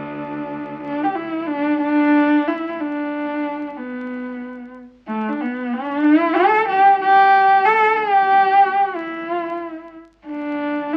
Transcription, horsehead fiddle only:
0.00 0.79 D4 medium
0.81 1.05 D4 medium
1.04 1.16 G4 medium
1.15 1.48 E4 medium
1.47 1.79 D4 loud
1.81 2.49 D4 loud
2.47 2.69 E4 medium
2.69 2.82 E4 medium
2.80 3.67 D4 medium
3.67 3.78 D4 medium
3.76 4.73 B3 medium
5.08 5.30 A3 medium
5.29 5.42 D4 medium
5.41 5.74 B3 medium
5.73 6.05 D4 loud
6.03 6.37 E4 loud
6.35 6.68 A4 loud
6.68 6.98 G4 loud
7.01 7.67 G4 loud
7.65 7.98 A4 loud
7.96 8.97 G4 loud
8.95 9.93 E4 medium
10.26 10.94 D4 medium
10.93 10.97 E4 medium

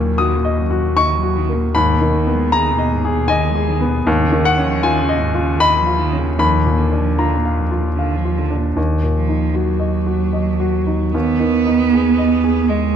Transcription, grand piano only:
0.00 1.71 D#2 medium
0.00 1.77 A#2 medium
0.00 0.35 A#3 medium
0.00 0.15 C#6 medium
0.18 0.60 F#4 medium
0.18 0.92 D#6 medium
0.45 0.86 D#5 medium
0.71 1.12 F#4 medium
0.97 1.39 D#5 medium
0.97 1.71 C#6 loud
1.23 1.65 F#4 medium
1.49 1.75 A#3 medium
1.75 4.03 D#2 medium
1.75 2.48 B5 loud
2.01 2.42 D#3 medium
2.27 2.68 B3 medium
2.52 2.94 G#4 medium
2.52 3.26 A#5 loud
2.78 3.20 D#5 medium
3.05 3.46 G#4 medium
3.28 3.71 D#5 medium
3.28 4.02 G#5 loud
3.55 3.97 G#4 medium
3.81 4.07 B3 medium
4.07 6.35 D#2 loud
4.32 4.73 D#3 medium
4.45 4.81 F#5 loud
4.58 4.99 C#4 medium
4.83 5.24 F4 medium
4.83 5.56 G#5 loud
5.09 5.50 D#5 medium
5.34 5.76 F4 medium
5.60 6.02 D#5 medium
5.60 6.35 B5 loud
5.87 6.28 F4 medium
6.12 6.39 C#4 medium
6.39 8.73 D#2 medium
6.39 7.14 B5 loud
6.65 7.08 A#2 medium
6.92 7.34 D4 medium
7.18 7.61 F4 medium
7.18 8.34 A#5 medium
7.45 7.88 F5 medium
7.71 8.14 F4 medium
7.99 8.41 F5 medium
8.25 8.67 F4 medium
8.50 8.77 D4 medium
8.76 11.10 D#2 medium
9.03 9.45 A#2 soft
9.29 9.71 D#4 soft
9.55 9.96 F#4 soft
9.79 10.22 D#5 soft
10.07 10.49 F#4 soft
10.33 10.76 D#5 soft
10.60 11.03 F#4 medium
10.87 11.14 D#4 soft
11.14 12.96 D#2 medium
11.40 11.82 D#3 medium
11.66 12.08 D#4 medium
11.93 12.34 G#4 medium
12.18 12.59 D#5 medium
12.44 12.85 G#4 medium
12.69 12.96 D#5 medium

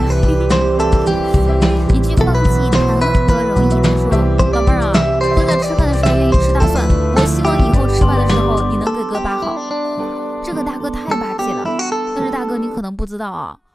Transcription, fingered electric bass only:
0.00 1.30 C2 medium
1.34 1.86 C2 medium
1.90 2.15 A1 medium
2.17 3.52 B1 loud
3.56 4.08 B1 loud
4.12 5.74 C2 medium
5.79 6.30 C2 medium
6.34 6.60 C2 medium
6.62 7.69 D2 medium
7.73 7.99 G1 loud
8.01 8.81 G1 medium

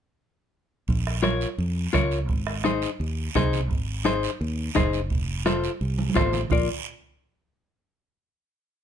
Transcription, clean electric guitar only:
1.23 1.48 F4 medium
1.23 1.48 A#4 medium
1.23 1.48 C#5 medium
1.93 2.18 F4 medium
1.93 2.19 A#4 medium
1.93 2.19 C#5 medium
2.64 2.89 D#4 medium
2.64 2.89 G#4 medium
2.64 2.89 C5 medium
3.35 3.60 D#4 medium
3.35 3.60 G#4 medium
3.35 3.60 C5 medium
4.05 4.30 D#4 medium
4.05 4.30 G#4 medium
4.05 4.30 C5 medium
4.75 5.00 D#4 medium
4.75 5.00 G#4 medium
4.75 5.00 C5 medium
5.46 5.70 F4 medium
5.46 5.71 A4 medium
5.46 5.71 C5 medium
6.16 6.40 F4 medium
6.16 6.41 A4 medium
6.16 6.41 C5 medium
6.52 6.68 F4 medium
6.52 6.68 A#4 medium
6.52 6.68 D5 medium

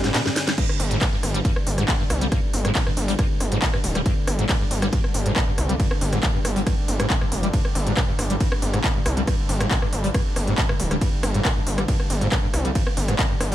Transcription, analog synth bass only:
0.00 0.10 G1 medium
0.80 0.97 G1 loud
1.23 1.41 G1 loud
1.67 1.84 G1 medium
2.10 2.28 C2 medium
2.54 2.71 G1 loud
2.97 3.15 G1 medium
3.41 3.58 G1 medium
3.84 4.02 D1 loud
4.27 4.45 G1 loud
4.71 4.89 G1 loud
5.14 5.32 G1 medium
5.58 5.76 C2 medium
6.01 6.19 G1 loud
6.45 6.62 G1 loud
6.88 7.06 G1 medium
7.32 7.49 F1 medium
7.75 7.93 G1 loud
8.19 8.36 G1 loud
8.62 8.80 G1 medium
9.06 9.23 C2 medium
9.49 9.67 G1 loud
9.93 10.10 G1 loud
10.36 10.54 G1 medium
10.80 10.97 D1 loud
11.23 11.41 G1 loud
11.67 11.84 G1 loud
12.10 12.28 G1 medium
12.54 12.71 C2 medium
12.97 13.15 G1 loud
13.41 13.54 G1 loud

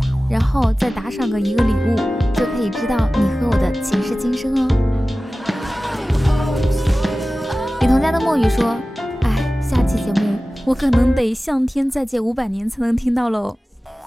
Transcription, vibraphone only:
1.03 1.18 D4 medium
1.03 1.18 G4 medium
1.19 1.42 E4 medium
1.19 1.41 A4 medium
1.41 1.79 G4 medium
1.41 1.79 C5 medium
6.09 6.24 D4 medium
6.09 6.25 G4 medium
6.25 6.47 D4 medium
6.25 6.47 A4 medium
6.48 7.61 G4 medium
6.48 7.61 C5 medium

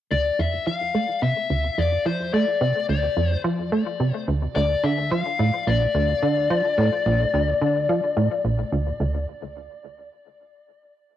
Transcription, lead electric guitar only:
0.11 0.40 D5 medium
0.39 0.67 E5 medium
0.67 1.23 F5 loud
1.23 1.80 E5 medium
1.78 2.06 D5 medium
2.06 2.33 C5 medium
2.34 2.85 D5 medium
2.89 3.29 D5 medium
3.29 3.41 C5 medium
4.56 4.84 D5 medium
4.84 5.11 E5 medium
5.12 5.69 F5 loud
5.67 8.41 D5 medium

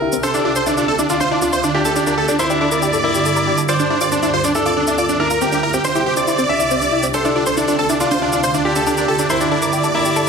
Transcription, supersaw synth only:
0.23 0.31 C5 medium
0.34 0.42 D4 medium
0.45 0.53 D4 medium
0.56 0.64 C5 medium
0.67 0.74 D4 medium
0.77 0.85 D4 medium
0.88 0.96 A4 medium
0.99 1.07 D4 medium
1.10 1.18 D4 medium
1.21 1.28 C5 medium
1.31 1.39 D4 medium
1.42 1.50 D4 medium
1.53 1.61 C5 loud
1.64 1.71 D4 medium
1.75 1.82 D4 medium
1.85 1.93 A4 loud
1.96 2.04 D4 medium
2.07 2.15 D4 medium
2.18 2.25 A4 medium
2.28 2.36 D4 medium
2.39 2.47 C5 medium
2.50 2.58 D4 medium
2.61 2.69 D4 medium
2.72 3.60 D5 loud
3.69 3.76 D5 loud
3.80 3.87 D4 medium
3.90 3.98 D4 medium
4.01 4.09 D5 medium
4.12 4.20 D4 medium
4.23 4.31 D4 medium
4.34 4.41 C5 medium
4.44 4.52 D4 medium
4.55 4.63 D4 medium
4.66 4.74 D5 medium
4.77 4.84 D4 medium
4.88 4.95 D4 medium
4.98 5.06 D5 medium
5.09 5.17 D4 medium
5.20 5.28 D4 medium
5.31 5.38 A#4 medium
5.42 5.49 G4 medium
5.52 5.60 G4 medium
5.63 5.71 A#4 medium
5.74 5.82 G4 medium
5.85 5.92 C5 medium
5.96 6.03 G4 medium
6.06 6.14 G4 medium
6.17 7.05 D5 loud
7.14 7.22 C5 loud
7.25 7.33 D4 medium
7.36 7.43 D4 medium
7.46 7.54 C5 medium
7.57 7.65 D4 medium
7.68 7.76 D4 medium
7.79 7.87 A4 medium
7.90 7.97 D4 medium
8.00 8.08 D4 medium
8.11 8.19 C5 medium
8.22 8.30 D4 medium
8.33 8.41 D4 medium
8.44 8.51 C5 medium
8.54 8.62 D4 medium
8.65 8.73 D4 medium
8.76 8.84 A4 medium
8.87 8.95 D4 medium
8.98 9.05 D4 medium
9.08 9.16 A4 medium
9.19 9.27 D4 medium
9.30 9.38 C5 loud
9.41 9.48 D4 medium
9.51 9.59 D4 medium
9.62 10.28 D5 loud

